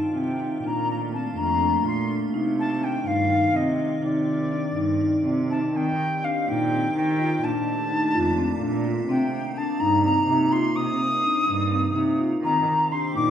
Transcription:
0.00 0.12 G2 medium
0.00 0.63 D#3 medium
0.00 0.63 C4 medium
0.00 3.99 F4 medium
0.00 0.18 A5 medium
0.15 0.61 C3 medium
0.15 0.32 C4 medium
0.15 0.68 G5 medium
0.39 0.56 D#4 soft
0.64 1.33 A#2 medium
0.64 2.32 A3 medium
0.64 2.32 A#3 medium
0.64 0.96 D4 medium
0.64 0.90 A#5 medium
0.90 0.96 A#5 medium
1.13 1.29 C4 medium
1.13 1.39 A5 medium
1.37 1.82 F2 medium
1.37 1.53 D4 medium
1.37 1.86 A#5 medium
1.61 1.77 D4 medium
1.85 2.31 A#2 medium
1.85 2.02 A#3 medium
1.85 2.20 C6 medium
2.09 2.26 D4 medium
2.34 3.02 C3 medium
2.34 5.72 D#3 medium
2.34 4.01 C4 medium
2.34 2.66 D#4 medium
2.59 2.85 A5 medium
2.82 2.98 D4 medium
2.82 3.08 G5 medium
3.06 3.51 G2 medium
3.06 3.22 D#4 medium
3.06 3.57 F5 medium
3.30 3.46 D#4 medium
3.54 4.00 C3 medium
3.54 3.71 C4 medium
3.54 4.03 D#5 medium
4.03 4.73 C3 medium
4.03 5.74 C4 medium
4.03 4.35 D#4 medium
4.03 5.74 D5 medium
4.03 5.22 D5 medium
4.52 4.68 D4 medium
4.76 5.22 G2 medium
4.76 4.93 D#4 medium
5.01 5.18 D#4 medium
5.25 5.72 C3 medium
5.25 5.42 C4 medium
5.50 5.67 D#4 medium
5.50 5.77 A5 medium
5.75 5.98 D#3 medium
5.75 7.42 D#3 medium
5.75 6.08 C4 medium
5.75 7.42 C4 medium
5.75 7.42 G4 medium
5.75 6.25 G5 medium
6.24 6.40 D4 medium
6.24 6.50 F5 medium
6.48 6.92 A#2 medium
6.48 6.64 D#4 medium
6.48 6.96 G5 medium
6.72 6.88 C4 medium
6.95 7.40 D#3 medium
6.95 7.12 D#4 medium
6.95 7.45 G5 medium
7.19 7.35 F4 medium
7.43 7.66 A#2 medium
7.43 9.08 A3 medium
7.43 12.40 A#3 medium
7.43 9.07 D4 medium
7.43 7.75 D4 medium
7.43 8.86 A5 medium
7.91 8.06 D#4 medium
8.14 8.59 F2 medium
8.14 8.30 F4 medium
8.38 8.54 C4 medium
8.61 9.06 A#2 medium
8.61 8.77 D4 medium
8.85 9.01 F4 medium
9.09 9.31 C3 medium
9.09 12.41 C3 medium
9.09 9.41 C4 medium
9.09 12.41 D#4 medium
9.09 9.59 G5 medium
9.57 9.73 D4 medium
9.57 9.81 A5 medium
9.80 10.25 G2 medium
9.80 9.96 D#4 medium
9.80 10.04 A#5 medium
10.04 10.20 C4 medium
10.04 10.53 A#5 medium
10.28 10.73 C3 medium
10.28 10.44 D#4 medium
10.52 10.68 F4 medium
10.52 10.77 C6 medium
10.76 10.99 C3 medium
10.76 11.08 C4 medium
10.76 12.20 D#6 loud
11.24 11.40 D4 medium
11.48 11.93 G2 medium
11.48 11.64 D#4 medium
11.71 11.88 C4 medium
11.95 12.41 C3 medium
11.95 12.12 D#4 medium
12.43 12.66 D#3 medium
12.43 13.30 D#3 medium
12.43 12.76 C4 medium
12.43 13.30 C4 medium
12.43 13.30 G4 medium
12.43 12.93 A#5 medium
12.92 13.08 D4 medium
12.92 13.14 C6 medium
13.15 13.30 A#2 medium
13.15 13.30 D#4 medium
13.15 13.30 D6 medium

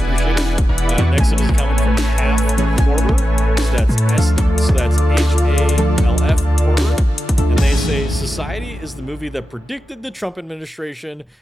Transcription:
0.00 0.67 E1 loud
0.00 0.95 E3 loud
0.00 1.15 E3 medium
0.00 0.96 B3 loud
0.00 1.15 B3 medium
0.00 0.96 D4 medium
0.00 1.15 D4 medium
0.00 0.56 E4 medium
0.00 0.97 G#4 loud
0.00 1.15 G#4 medium
0.00 0.56 B4 medium
0.00 0.56 D5 medium
0.00 0.56 F#5 medium
0.00 0.56 G#5 loud
0.18 closed hi-hat medium
0.38 snare loud
0.38 closed hi-hat medium
0.58 kick loud
0.58 closed hi-hat medium
0.69 0.96 E1 loud
0.69 0.96 E4 medium
0.69 0.96 B4 medium
0.69 0.96 D5 medium
0.69 0.96 F#5 medium
0.69 0.96 B5 medium
0.78 closed hi-hat medium
0.89 closed hi-hat medium
0.97 1.16 E2 loud
0.97 1.15 E3 loud
0.97 1.16 B3 medium
0.97 1.16 D4 medium
0.97 1.09 E4 medium
0.97 1.16 F#4 loud
0.97 1.09 B4 medium
0.97 1.09 D5 medium
0.97 1.09 F#5 medium
0.97 1.09 C#6 medium
0.97 closed hi-hat medium
1.16 1.47 A1 loud
1.16 2.55 E3 loud
1.16 2.56 A3 medium
1.16 1.46 A3 medium
1.16 4.15 A3 medium
1.16 4.15 C#4 medium
1.16 2.56 C#4 medium
1.16 1.46 A4 medium
1.16 1.46 B4 medium
1.16 1.46 C#5 medium
1.16 1.46 G#5 medium
1.16 kick loud
1.16 closed hi-hat medium
1.20 2.57 G#5 loud
1.38 closed hi-hat medium
1.49 2.76 A1 loud
1.49 2.76 A3 medium
1.49 2.76 A4 medium
1.49 2.76 B4 medium
1.49 2.76 C#5 medium
1.49 2.76 G#5 medium
1.49 kick medium
1.58 closed hi-hat medium
1.78 closed hi-hat medium
1.98 snare loud
1.98 closed hi-hat medium
2.18 closed hi-hat medium
2.38 closed hi-hat medium
2.49 closed hi-hat medium
2.57 2.75 E3 medium
2.57 2.76 A3 medium
2.57 2.76 C#4 medium
2.57 2.76 G#4 loud
2.57 closed hi-hat medium
2.76 3.07 A1 medium
2.76 4.15 E3 loud
2.76 4.16 A3 loud
2.76 3.06 A3 medium
2.76 4.16 C#4 loud
2.76 3.06 A4 medium
2.76 3.06 B4 medium
2.76 3.06 C#5 medium
2.76 3.06 G#5 loud
2.76 4.17 G#5 loud
2.76 kick loud
2.76 closed hi-hat medium
2.98 closed hi-hat medium
3.09 3.87 A1 loud
3.09 3.76 A3 medium
3.09 3.76 A4 medium
3.09 3.76 B4 medium
3.09 3.76 C#5 medium
3.09 3.76 G#5 loud
3.09 kick medium
3.18 closed hi-hat medium
3.38 closed hi-hat medium
3.58 snare loud
3.58 closed hi-hat medium
3.78 kick loud
3.78 closed hi-hat medium
3.89 4.16 A2 medium
3.89 4.16 A3 medium
3.89 4.16 A4 medium
3.89 4.16 B4 medium
3.89 4.16 C#5 medium
3.89 4.16 A5 medium
3.98 closed hi-hat medium
4.09 closed hi-hat medium
4.17 4.36 D2 loud
4.17 7.55 D3 medium
4.17 4.35 F3 medium
4.17 4.36 A3 medium
4.17 7.55 D4 medium
4.17 4.36 D4 medium
4.17 4.29 F4 medium
4.17 7.55 F4 medium
4.17 4.29 A4 medium
4.17 7.55 A4 medium
4.17 4.36 A4 loud
4.17 4.29 F5 medium
4.17 closed hi-hat medium
4.36 4.67 D2 medium
4.36 5.75 F3 loud
4.36 5.76 A3 medium
4.36 5.76 D4 loud
4.36 4.66 F4 medium
4.36 4.66 A4 medium
4.36 5.77 A4 loud
4.36 4.66 D5 medium
4.36 kick loud
4.36 closed hi-hat medium
4.58 closed hi-hat medium
4.69 5.96 D2 loud
4.69 5.96 F4 medium
4.69 5.96 A4 medium
4.69 5.96 D5 medium
4.69 kick medium
4.78 closed hi-hat medium
4.98 closed hi-hat medium
5.18 snare loud
5.18 closed hi-hat medium
5.38 closed hi-hat medium
5.58 closed hi-hat medium
5.69 closed hi-hat medium
5.77 5.95 F3 medium
5.77 5.96 A3 medium
5.77 5.96 D4 medium
5.77 5.96 A4 loud
5.77 closed hi-hat medium
5.96 6.27 D2 medium
5.96 7.35 F3 loud
5.96 7.36 A3 medium
5.96 7.36 D4 medium
5.96 6.26 F4 medium
5.96 6.26 A4 medium
5.96 7.37 A4 loud
5.96 6.26 D5 loud
5.96 kick loud
5.96 closed hi-hat medium
6.18 closed hi-hat medium
6.29 6.94 D2 loud
6.29 6.96 F4 medium
6.29 6.96 A4 medium
6.29 6.96 D5 loud
6.29 kick medium
6.38 closed hi-hat medium
6.58 closed hi-hat medium
6.78 snare loud
6.78 closed hi-hat medium
6.98 kick loud
6.98 closed hi-hat medium
7.18 closed hi-hat medium
7.29 kick medium
7.29 closed hi-hat medium
7.37 7.56 D2 loud
7.37 7.55 F3 medium
7.37 7.56 A3 medium
7.37 7.56 D4 medium
7.37 7.56 F4 loud
7.37 7.56 A4 loud
7.37 7.56 D5 loud
7.37 closed hi-hat medium
7.55 7.77 A1 loud
7.55 7.72 E3 medium
7.55 7.73 A3 medium
7.55 7.73 A4 medium
7.55 7.73 B4 medium
7.55 7.73 C#5 medium
7.55 7.73 G#5 medium
7.55 kick loud
7.55 crash medium
7.55 impact medium
7.59 7.74 C#4 medium
7.59 7.75 G#4 loud

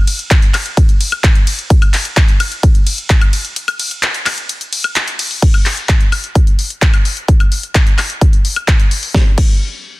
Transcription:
0.07 open hi-hat loud
0.07 ride medium
0.19 closed hi-hat soft
0.31 kick loud
0.31 clap loud
0.31 closed hi-hat medium
0.31 ride medium
0.42 closed hi-hat soft
0.54 clap medium
0.54 open hi-hat loud
0.54 ride medium
0.54 high woodblock medium
0.66 closed hi-hat soft
0.77 kick loud
0.77 closed hi-hat medium
0.77 ride medium
0.89 closed hi-hat soft
1.01 open hi-hat loud
1.01 ride medium
1.12 closed hi-hat soft
1.12 high woodblock medium
1.24 kick loud
1.24 clap loud
1.24 closed hi-hat medium
1.24 ride medium
1.35 closed hi-hat soft
1.47 open hi-hat loud
1.47 ride medium
1.59 closed hi-hat soft
1.70 kick loud
1.70 closed hi-hat medium
1.70 ride medium
1.82 closed hi-hat soft
1.82 high woodblock medium
1.94 clap medium
1.94 open hi-hat loud
1.94 ride medium
2.05 closed hi-hat soft
2.17 kick loud
2.17 clap loud
2.17 closed hi-hat medium
2.17 ride medium
2.28 closed hi-hat soft
2.40 open hi-hat loud
2.40 ride medium
2.40 high woodblock medium
2.52 closed hi-hat soft
2.63 kick loud
2.63 closed hi-hat medium
2.63 ride medium
2.75 closed hi-hat soft
2.87 open hi-hat loud
2.87 ride medium
2.98 closed hi-hat soft
3.10 kick loud
3.10 clap loud
3.10 closed hi-hat medium
3.10 ride medium
3.21 closed hi-hat soft
3.21 high woodblock medium
3.33 open hi-hat loud
3.33 ride medium
3.45 closed hi-hat soft
3.56 closed hi-hat medium
3.56 ride medium
3.68 closed hi-hat soft
3.68 high woodblock medium
3.80 open hi-hat loud
3.80 ride medium
3.91 closed hi-hat soft
4.03 clap loud
4.03 closed hi-hat medium
4.03 ride medium
4.14 closed hi-hat soft
4.26 clap medium
4.26 open hi-hat loud
4.26 ride medium
4.26 high woodblock medium
4.38 closed hi-hat soft
4.49 closed hi-hat medium
4.49 ride medium
4.61 closed hi-hat soft
4.73 open hi-hat loud
4.73 ride medium
4.84 closed hi-hat soft
4.84 high woodblock medium
4.96 clap loud
4.96 closed hi-hat medium
4.96 ride medium
5.08 closed hi-hat soft
5.19 open hi-hat loud
5.19 ride medium
5.31 open hi-hat medium
5.42 kick loud
5.42 closed hi-hat medium
5.42 crash loud
5.54 closed hi-hat soft
5.54 high woodblock medium
5.66 clap medium
5.66 open hi-hat loud
5.77 closed hi-hat soft
5.89 kick loud
5.89 clap loud
5.89 closed hi-hat medium
6.01 closed hi-hat soft
6.12 open hi-hat loud
6.12 high woodblock medium
6.24 closed hi-hat soft
6.35 kick loud
6.35 closed hi-hat medium
6.47 closed hi-hat soft
6.59 open hi-hat loud
6.70 closed hi-hat soft
6.82 kick loud
6.82 clap loud
6.82 closed hi-hat medium
6.94 closed hi-hat soft
6.94 high woodblock medium
7.05 open hi-hat loud
7.17 closed hi-hat soft
7.28 kick loud
7.28 closed hi-hat medium
7.40 closed hi-hat soft
7.40 high woodblock medium
7.52 open hi-hat loud
7.63 closed hi-hat soft
7.75 kick loud
7.75 clap loud
7.75 closed hi-hat medium
7.87 closed hi-hat soft
7.98 clap medium
7.98 open hi-hat loud
7.98 high woodblock medium
8.10 closed hi-hat soft
8.21 kick loud
8.21 closed hi-hat medium
8.33 closed hi-hat soft
8.45 open hi-hat loud
8.56 closed hi-hat soft
8.56 high woodblock medium
8.68 kick loud
8.68 clap loud
8.68 closed hi-hat medium
8.80 closed hi-hat soft
8.91 open hi-hat loud
9.03 open hi-hat medium
9.14 kick loud
9.14 snare medium
9.38 kick loud
9.38 crash medium

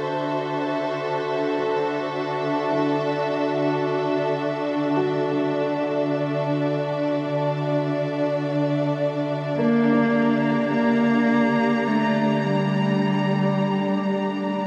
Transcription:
0.00 14.66 D3 medium
0.00 14.66 D4 medium
0.00 9.59 F#4 medium
0.00 9.59 A4 medium
0.00 2.77 C5 medium
0.00 11.33 E5 medium
1.57 2.77 A4 medium
2.42 14.66 D5 medium
2.71 3.90 E4 medium
4.97 6.18 F#4 medium
5.31 6.49 A4 soft
9.57 10.70 A#3 medium
9.57 10.81 A#3 soft
9.84 14.66 A#5 medium
9.90 11.12 D4 soft
9.90 14.66 G4 medium
10.73 11.89 A#3 medium
11.88 12.47 A3 medium
12.45 14.66 G3 medium

